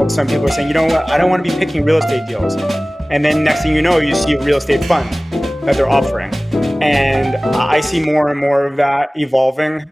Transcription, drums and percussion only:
0.28 snare, hi-hat pedal
0.47 kick, ride
0.58 brush sweep
0.77 snare
0.88 snare, hi-hat pedal
1.07 snare
1.18 brush sweep, kick
1.48 snare, hi-hat pedal
1.67 snare
1.78 brush sweep, kick
2.08 snare, hi-hat pedal
2.28 snare
2.39 brush sweep, kick
2.57 snare
2.69 snare, hi-hat pedal
3.00 brush sweep, kick
3.30 snare, hi-hat pedal
3.49 snare, ride
3.60 brush sweep
3.90 snare, hi-hat pedal
4.10 snare
4.21 brush sweep, kick
4.41 snare
4.51 hi-hat pedal
4.71 snare
4.82 brush sweep, kick, snare, crash
5.01 kick
5.11 kick, snare, hi-hat pedal
5.32 snare
5.42 brush sweep, kick, snare
5.72 kick, snare, hi-hat pedal
5.91 snare
6.02 brush sweep, kick, snare
6.32 kick, snare, hi-hat pedal
6.51 snare
6.62 brush sweep, kick, snare
6.92 kick, snare, hi-hat pedal
7.12 snare
7.22 brush sweep, kick, snare
7.53 kick, snare, hi-hat pedal
7.72 snare
7.83 brush sweep, kick, snare
7.93 snare

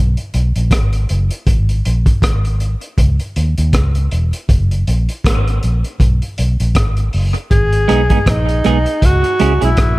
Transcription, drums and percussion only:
0.17 closed hi-hat
0.34 closed hi-hat
0.56 closed hi-hat
0.71 kick, cross-stick, closed hi-hat
0.93 closed hi-hat
1.09 closed hi-hat
1.31 closed hi-hat
1.47 kick, closed hi-hat
1.69 closed hi-hat
1.85 closed hi-hat
2.06 kick, closed hi-hat
2.22 kick, cross-stick, closed hi-hat
2.45 closed hi-hat
2.60 closed hi-hat
2.81 closed hi-hat
2.98 kick, closed hi-hat
3.20 closed hi-hat
3.36 closed hi-hat
3.58 closed hi-hat
3.73 kick, cross-stick, closed hi-hat
3.95 closed hi-hat
4.11 closed hi-hat
4.33 closed hi-hat
4.49 kick, closed hi-hat
4.71 closed hi-hat
4.87 closed hi-hat
5.09 closed hi-hat
5.24 kick, cross-stick, closed hi-hat
5.48 closed hi-hat
5.63 closed hi-hat
5.84 closed hi-hat
6.00 kick, closed hi-hat
6.22 closed hi-hat
6.38 closed hi-hat
6.60 closed hi-hat
6.75 kick, cross-stick, closed hi-hat
6.97 closed hi-hat
7.13 open hi-hat
7.34 closed hi-hat
7.51 kick, closed hi-hat
7.73 closed hi-hat
7.89 cross-stick, closed hi-hat
8.10 kick, closed hi-hat
8.26 kick, cross-stick, closed hi-hat
8.49 closed hi-hat
8.64 cross-stick, closed hi-hat
8.86 closed hi-hat
9.02 kick, closed hi-hat
9.24 closed hi-hat
9.40 closed hi-hat
9.62 closed hi-hat
9.77 kick, cross-stick, closed hi-hat

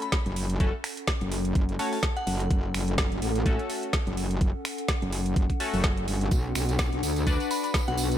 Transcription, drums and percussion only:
0.02 closed hi-hat
0.12 kick, snare, closed hi-hat
0.26 closed hi-hat
0.36 open hi-hat
0.50 closed hi-hat
0.60 kick, closed hi-hat
0.84 finger snap, open hi-hat
0.97 closed hi-hat
1.07 finger snap, kick, snare, closed hi-hat
1.21 closed hi-hat
1.32 open hi-hat
1.45 closed hi-hat
1.55 kick, closed hi-hat
1.69 closed hi-hat
1.79 open hi-hat
1.93 open hi-hat
2.03 kick, snare, closed hi-hat
2.17 closed hi-hat
2.27 open hi-hat
2.40 closed hi-hat
2.51 kick, closed hi-hat
2.74 finger snap, open hi-hat
2.88 closed hi-hat
2.98 finger snap, kick, snare, closed hi-hat
3.12 closed hi-hat
3.22 open hi-hat
3.36 closed hi-hat
3.46 kick, closed hi-hat
3.59 closed hi-hat
3.70 open hi-hat
3.83 closed hi-hat
3.93 kick, snare, closed hi-hat
4.07 closed hi-hat
4.17 open hi-hat
4.31 closed hi-hat
4.41 kick, closed hi-hat
4.65 finger snap, open hi-hat
4.78 closed hi-hat
4.88 finger snap, kick, snare, closed hi-hat
5.02 closed hi-hat
5.13 open hi-hat
5.26 closed hi-hat
5.36 kick, closed hi-hat
5.50 kick, closed hi-hat
5.60 open hi-hat
5.74 open hi-hat
5.84 kick, snare, closed hi-hat
5.97 closed hi-hat
6.08 open hi-hat
6.21 closed hi-hat
6.31 kick, closed hi-hat, tambourine
6.55 finger snap, open hi-hat, tambourine
6.69 closed hi-hat, tambourine
6.79 finger snap, kick, snare, closed hi-hat, tambourine
6.93 closed hi-hat
7.03 open hi-hat, tambourine
7.16 closed hi-hat, tambourine
7.27 kick, closed hi-hat, tambourine
7.40 closed hi-hat, tambourine
7.51 open hi-hat, tambourine
7.64 closed hi-hat, tambourine
7.74 kick, snare, closed hi-hat, tambourine
7.88 closed hi-hat
7.97 open hi-hat, tambourine
8.12 closed hi-hat, tambourine

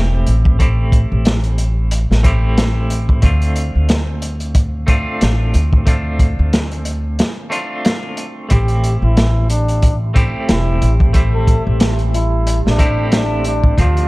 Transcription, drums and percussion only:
0.27 closed hi-hat
0.45 kick
0.60 kick, closed hi-hat
0.92 kick, closed hi-hat
1.25 snare, closed hi-hat
1.44 closed hi-hat
1.58 closed hi-hat
1.91 closed hi-hat
2.12 snare
2.24 kick, closed hi-hat
2.58 snare, closed hi-hat
2.90 closed hi-hat
3.09 kick
3.22 kick, closed hi-hat
3.42 closed hi-hat
3.56 closed hi-hat
3.89 snare, closed hi-hat
4.22 closed hi-hat
4.40 closed hi-hat
4.55 kick, closed hi-hat
4.88 kick, closed hi-hat
5.21 snare, closed hi-hat
5.54 closed hi-hat
5.73 kick
5.87 kick, closed hi-hat
6.19 kick, closed hi-hat
6.53 snare, closed hi-hat
6.71 closed hi-hat
6.85 closed hi-hat
7.19 snare, closed hi-hat
7.52 closed hi-hat
7.85 snare, closed hi-hat
8.17 closed hi-hat
8.50 kick, closed hi-hat
8.68 closed hi-hat
8.84 closed hi-hat
9.17 snare, closed hi-hat
9.50 closed hi-hat
9.68 closed hi-hat
9.82 kick, closed hi-hat
10.16 kick, closed hi-hat
10.49 snare, closed hi-hat
10.82 closed hi-hat
11.00 kick
11.14 kick, closed hi-hat
11.47 kick, closed hi-hat
11.80 snare, closed hi-hat
11.99 closed hi-hat
12.14 closed hi-hat
12.47 closed hi-hat
12.67 snare
12.79 kick, closed hi-hat
13.12 snare, closed hi-hat
13.44 closed hi-hat
13.64 kick
13.78 kick, closed hi-hat
13.97 closed hi-hat

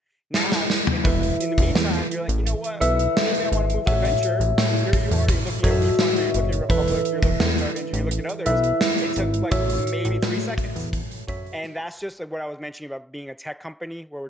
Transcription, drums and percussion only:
0.34 snare
0.52 snare
0.70 snare
0.87 mid tom
1.05 kick, closed hi-hat
1.23 closed hi-hat
1.40 closed hi-hat
1.58 kick, closed hi-hat
1.75 snare
1.93 closed hi-hat
2.11 closed hi-hat
2.29 closed hi-hat
2.47 closed hi-hat
2.64 closed hi-hat
2.82 closed hi-hat
2.99 closed hi-hat
3.17 snare
3.35 closed hi-hat
3.52 closed hi-hat
3.70 closed hi-hat
3.87 kick, closed hi-hat
4.05 closed hi-hat
4.23 closed hi-hat
4.41 closed hi-hat
4.58 snare
4.77 closed hi-hat
4.93 kick, closed hi-hat
5.11 closed hi-hat
5.28 kick, closed hi-hat
5.47 closed hi-hat
5.64 kick, closed hi-hat
5.82 closed hi-hat
5.99 snare
6.16 closed hi-hat
6.34 closed hi-hat
6.52 closed hi-hat
6.70 kick, closed hi-hat
6.88 closed hi-hat
7.05 closed hi-hat
7.23 kick, closed hi-hat
7.40 snare
7.58 closed hi-hat
7.76 closed hi-hat
7.94 closed hi-hat
8.11 closed hi-hat
8.29 closed hi-hat
8.46 closed hi-hat
8.64 closed hi-hat
8.81 snare
8.98 closed hi-hat
9.16 closed hi-hat
9.34 closed hi-hat
9.51 kick, closed hi-hat
9.70 closed hi-hat
9.87 closed hi-hat
10.05 closed hi-hat
10.23 snare
10.41 closed hi-hat
10.58 kick, closed hi-hat
10.76 closed hi-hat
10.93 kick, closed hi-hat
11.11 closed hi-hat
11.28 kick, closed hi-hat
11.46 closed hi-hat
11.64 snare
11.82 closed hi-hat
11.99 closed hi-hat
12.17 closed hi-hat

